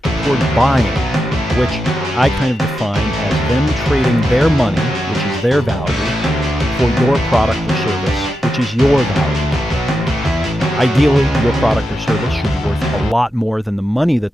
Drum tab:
CC |--------|--------|--------|--------|
HH |oooooooo|oooooooo|oooooooo|oooooooo|
SD |--o---o-|--o---o-|--o---o-|--o-o---|
T2 |--------|--------|--------|------o-|
FT |--------|--------|--------|-------o|
BD |o---oo-o|o---o---|o---oo-o|o-------|

CC |x-------|--------|--------|--------|
HH |-ooooooo|oooooooo|oooooooo|oooooooo|
SD |--o---o-|--o---o-|--o---o-|--o---oo|
T2 |--------|--------|--------|--------|
FT |--------|--------|--------|--------|
BD |o---oo-o|o---o---|o---oo-o|o---oo--|

CC |--------|
HH |o-o-o-o-|
SD |--o---o-|
T2 |--------|
FT |--------|
BD |o--oo--o|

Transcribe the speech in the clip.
toward buying, which I kind of define as them trading their money, which is their value, for your product or service, which is your value. Ideally, your product or service should be worth a lot more than the money that